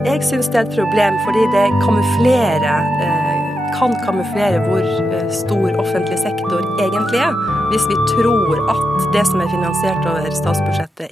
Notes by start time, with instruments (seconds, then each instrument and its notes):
Already playing: harp G2 D3 B3
0.32 harp D4
0.78 flute A5
1.25 harp B3, flute B5
1.70 harp G2, flute A#5
2.16 harp D3
2.61 harp A#3, flute A5
3.08 harp D4
3.57 flute F#5
4.02 harp A#3
4.15 flute G5
4.25 flute F#5
4.33 flute E5
4.41 flute F#5
4.49 harp A2, flute E5
4.98 harp E3
5.46 harp A2, flute G5
5.95 harp E3
6.44 harp G3, flute D6
6.96 harp C#4, flute E6
7.07 flute F#6
7.15 flute E6
7.26 flute D6
7.30 flute E6
7.47 harp D2, flute D6
7.96 harp A2
8.45 harp D3, flute C#6
8.52 flute B5
8.59 flute C#6
8.94 harp F#3
9.46 flute A5
9.95 harp D3
10.44 harp G2, flute G5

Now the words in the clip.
Jeg syns det er et problem, fordi det kamuflerer, eh, kan kamuflere hvor eh, stor offentlig sektor egentlig er hvis vi tror at det som er finansiert over statsbudsjettet,